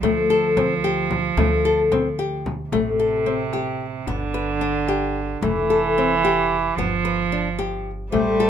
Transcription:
0.01 upright bass D2, cello F3, nylon-string guitar A3, frame drum
0.30 nylon-string guitar A4
0.57 nylon-string guitar C4, frame drum
0.84 nylon-string guitar G4
1.11 frame drum
1.37 upright bass D2, nylon-string guitar A3, frame drum
1.65 nylon-string guitar A4
1.92 nylon-string guitar C4, frame drum
2.19 nylon-string guitar G4
2.46 frame drum
2.70 upright bass A1, cello C3, nylon-string guitar A3, frame drum
3.00 nylon-string guitar A4
3.26 nylon-string guitar C4
3.53 nylon-string guitar G4, frame drum
3.80 frame drum
4.06 upright bass G1, cello D3, nylon-string guitar B3, frame drum
4.34 nylon-string guitar B4
4.61 nylon-string guitar D4
4.88 nylon-string guitar G4, frame drum
5.16 frame drum
5.41 upright bass F1, cello E3, nylon-string guitar A3, frame drum
5.70 nylon-string guitar A4
5.98 nylon-string guitar C4
6.24 nylon-string guitar G4, frame drum
6.51 frame drum
6.77 upright bass G1, cello F3, nylon-string guitar B3, frame drum
7.05 nylon-string guitar B4
7.32 nylon-string guitar D4
7.59 nylon-string guitar G4, frame drum
8.11 upright bass A1, cello G3, harmonium A3 G4 C5, nylon-string guitar A3, frame drum
8.40 nylon-string guitar A4

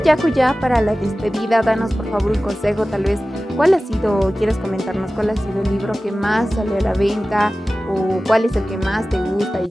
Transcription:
Already playing: slap bass F#1, grand piano B3 D4 F#4 A4 B4, koto G4 B4 D5 E5
0.04 clean electric guitar D4, snare, closed hi-hat
0.17 grand piano B3 D4 F#4 A4, clean electric guitar B3, koto D5, snare, closed hi-hat
0.32 slap bass G1, muted clean electric guitar stroke, closed hi-hat
0.46 slap bass A1, koto B4, closed hi-hat
0.60 slap bass G#1, clean electric guitar A3, closed hi-hat
0.74 slap bass G1, grand piano B3 D4 F4 A4, koto A4, kick, closed hi-hat
0.90 muted clean electric guitar stroke, closed hi-hat
1.04 clean electric guitar G3, grand piano B3 D4 F4 A4, closed hi-hat
1.19 slap bass A1, clean electric guitar A3, closed hi-hat
1.34 koto G4, snare, closed hi-hat
1.47 clean electric guitar A3
1.61 slap bass B1, grand piano B3 D4 F4 A4, muted clean electric guitar stroke, closed hi-hat
1.76 clean electric guitar G3, closed hi-hat
1.91 slap bass B1, clean electric guitar A3, kick, closed hi-hat
2.04 grand piano B3 D4 F4 A4, muted clean electric guitar stroke, closed hi-hat
2.20 slap bass A1, kick, closed hi-hat
2.34 clean electric guitar B3, kick, closed hi-hat
2.47 grand piano B3 D4 F4 A4, snare, closed hi-hat
2.63 slap bass G1
2.77 slap bass D2, clean electric guitar D4, open hi-hat
2.92 slap bass C#2, closed hi-hat
3.04 slap bass C2, grand piano B3 D4 E4 G4, kick, closed hi-hat
3.21 muted clean electric guitar stroke, closed hi-hat
3.33 clean electric guitar A3, grand piano B3 D4 E4 G4, closed hi-hat
3.49 slap bass E2, clean electric guitar B3, closed hi-hat
3.65 snare, closed hi-hat
3.78 clean electric guitar B3, snare
3.91 slap bass E2, grand piano B3 D4 E4 A4, muted clean electric guitar stroke, kick, closed hi-hat
4.07 clean electric guitar A3, closed hi-hat
4.22 slap bass C2, clean electric guitar B3, kick, closed hi-hat
4.35 grand piano B3 D4 E4 F#4, muted clean electric guitar stroke
4.50 slap bass B1, kick, closed hi-hat
4.65 clean electric guitar C4, closed hi-hat
4.78 grand piano B3 D4 E4 A4, clean electric guitar B3, snare, closed hi-hat
4.94 slap bass C2, muted clean electric guitar stroke
5.08 slap bass C#2, open hi-hat
5.22 slap bass C2, clean electric guitar A3, closed hi-hat
5.36 slap bass B1, grand piano A3 D#4 F#4 G4, kick, closed hi-hat
5.51 muted clean electric guitar stroke, closed hi-hat
5.64 clean electric guitar G3, grand piano A3 D#4 F#4 A4, kick, closed hi-hat
5.80 slap bass C2, clean electric guitar A3, closed hi-hat
5.94 snare, closed hi-hat
6.08 clean electric guitar A3, snare
6.22 slap bass D#2, grand piano A3 D#4 F#4 G4, muted clean electric guitar stroke, closed hi-hat
6.37 clean electric guitar G3, closed hi-hat
6.51 slap bass D#2, clean electric guitar A3, kick, closed hi-hat
6.66 grand piano A3 D#4 F#4 A4, muted clean electric guitar stroke, snare
6.80 slap bass C2, kick, closed hi-hat
6.95 clean electric guitar B3, kick, closed hi-hat
7.08 grand piano A3 D#4 F#4 G4, snare, closed hi-hat
7.23 slap bass B1
7.38 slap bass F#2, clean electric guitar D#4, koto C5, open hi-hat
7.52 slap bass F2, closed hi-hat
7.67 slap bass E2, grand piano A3 D4 F#4 G4, koto B4, kick, closed hi-hat
7.81 muted clean electric guitar stroke
7.96 grand piano A3 D4 F#4 G4, clean electric guitar A3, closed hi-hat
8.10 slap bass G2, clean electric guitar B3, closed hi-hat
8.25 koto D5, snare, closed hi-hat
8.39 clean electric guitar B3
8.53 slap bass G2, grand piano A3 D4 F#4 G4, muted clean electric guitar stroke, kick, closed hi-hat
8.68 clean electric guitar A3, closed hi-hat
8.82 slap bass E2, clean electric guitar B3, koto G5, kick, closed hi-hat
8.96 grand piano A3 D4 F#4 A4, muted clean electric guitar stroke, closed hi-hat
9.11 slap bass D2, koto F#5, kick, closed hi-hat
9.25 clean electric guitar D4, snare, closed hi-hat
9.39 grand piano A3 D4 F#4 A4, clean electric guitar B3, koto F#5, snare, closed hi-hat
9.53 slap bass E2, muted clean electric guitar stroke

